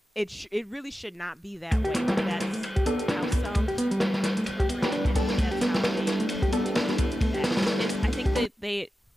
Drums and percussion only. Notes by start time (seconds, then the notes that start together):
1.71 kick, closed hi-hat, ride
1.84 closed hi-hat, ride
1.94 snare, closed hi-hat, ride
2.08 snare, closed hi-hat
2.17 snare, closed hi-hat, ride
2.31 closed hi-hat
2.40 snare, closed hi-hat, ride
2.54 closed hi-hat
2.63 closed hi-hat, ride
2.76 kick, closed hi-hat
2.86 closed hi-hat, ride
2.99 closed hi-hat
3.08 snare, closed hi-hat, ride
3.22 snare, closed hi-hat
3.32 kick, closed hi-hat, ride
3.45 closed hi-hat
3.55 kick, closed hi-hat, ride
3.68 closed hi-hat
3.78 closed hi-hat
3.91 closed hi-hat
4.00 snare, closed hi-hat, ride
4.13 snare, closed hi-hat
4.23 snare, closed hi-hat, ride
4.37 closed hi-hat
4.46 closed hi-hat, ride
4.60 kick, closed hi-hat
4.69 closed hi-hat, ride
4.83 snare, closed hi-hat
4.92 closed hi-hat, ride
5.05 kick, closed hi-hat
5.15 kick, closed hi-hat, open hi-hat
5.28 snare, closed hi-hat
5.38 kick, closed hi-hat, ride
5.51 closed hi-hat, ride
5.61 snare, closed hi-hat, ride
5.74 snare, closed hi-hat
5.83 snare, closed hi-hat, ride
5.97 closed hi-hat
6.07 snare, closed hi-hat, ride
6.20 closed hi-hat
6.29 closed hi-hat, ride
6.42 kick, closed hi-hat
6.53 closed hi-hat, ride
6.66 closed hi-hat
6.76 snare, closed hi-hat, ride
6.88 snare, closed hi-hat
6.98 kick, closed hi-hat, ride
7.12 closed hi-hat
7.21 kick, closed hi-hat, ride
7.34 closed hi-hat
7.44 snare, closed hi-hat, ride
7.50 snare, ride
7.57 snare, closed hi-hat, ride
7.61 snare, ride
7.66 snare, closed hi-hat, ride
7.80 snare, closed hi-hat
7.89 closed hi-hat, ride
8.03 kick, closed hi-hat
8.13 closed hi-hat, ride
8.25 kick, closed hi-hat
8.35 closed hi-hat, ride